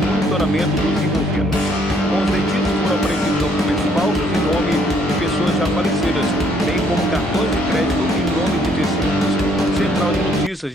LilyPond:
<<
  \new Staff \with { instrumentName = "Distorted electric guitar" } { \clef bass \time 4/4 \key c \lydian \tempo 4 = 160 <g, d g>8 <g, d>8 <g, d>8 <g, d>8 <g, d g>8 <g, d>8 <g, d>8 <g, d>8 | <g, d g>8 <g, d g>8 <g, d g>8 <g, d g>8 <g, d g>8 <g, d g>8 <g, d g>8 <g, d g>8 | \key f \lydian r1 | r1 |
r1 | r1 | <g, d g>2~ <g, d g>8 <g, d g>8 <g, d g>4 | }
  \new Staff \with { instrumentName = "Distorted electric guitar" } { \clef bass \time 4/4 \key c \lydian <g, d g>2. <g, d g>8 r8 | <g, d g>8 <g, d g>8 <g, d g>8 <g, d g>8 <g, d g>8 <g, d g>8 <g, d g>8 <g, d g>8 | \key f \lydian <g, d g>4. <g, d g>4. <g, d g>4 | <g, d g>4. <g, d g>4. <g, d g>4 |
<f, c f>4. <f, c f>4. <f, c f>4 | <f, c f>4. <f, c f>4. <f, c f>4 | <g, d g>4. <g, d g>4. <g, d g>4 | }
  \new Staff \with { instrumentName = "Overdriven electric guitar" } { \clef bass \time 4/4 \key c \lydian <g, d g>8 <g, d>8 <g, d>8 <g, d>8 <g, d g>8 <g, d>8 <g, d>8 <g, d>8 | <g, d g>8 <g, d g>8 <g, d g>8 <g, d g>8 <g, d g>8 <g, d g>8 <g, d g>8 <g, d g>8 | \key f \lydian <g, d g>1 | <g, d g>1 |
<f, c f>1 | <f, c f>1 | <g, d g>1 | }
  \new Staff \with { instrumentName = "Picked electric bass" } { \clef bass \time 4/4 \key c \lydian g,,8 g,,8 g,,8 e,8 g,,8 g,,8 g,,8 g,,8 | g,,4 g,,4 g,,8 g,,8 g,8 g,,8 | \key f \lydian g,,8 g,,8 g,,8 g,8 f,8 g,,8 g,,8 d,8 | g,,8 f,8 g,,8 g,,8 g,,8 f,8 g,,8 g,,8 |
f,,8 f,,8 f,,8 f,8 d,8 f,,8 f,,8 c,8 | f,,8 d,8 f,,8 f,,8 f,,8 d,8 f,,8 f,,8 | g,,8 g,,8 g,,8 g,8 f,8 g,,8 g,,8 d,8 | }
  \new DrumStaff \with { instrumentName = "Drums" } \drummode { \time 4/4 <cymc bd>8 sn8 <cymc bd>8 sn8 <cymc bd>8 sn8 <bd sn>8 tomfh8 | <cymc bd sn>4 <bd sn>4 <bd sn>8 sn8 <bd sn>8 sn8 | <cymc bd>8 sn8 <cymc bd>8 sn16 bd16 <cymc bd>8 sn8 <cymc bd>8 sn8 | <cymc bd>8 sn8 <cymc bd>8 sn16 bd16 <cymc bd>8 sn8 <cymc bd>8 sn8 |
<cymc bd>8 sn8 <cymc bd>8 sn16 bd16 <cymc bd>8 sn8 <cymc bd>8 sn8 | <cymc bd>8 sn8 <cymc bd>8 sn16 bd16 <cymc bd>8 sn8 <cymc bd>8 sn8 | <cymc bd>8 sn8 <cymc bd>8 sn16 bd16 <cymc bd>8 sn8 <cymc bd>8 sn8 | }
>>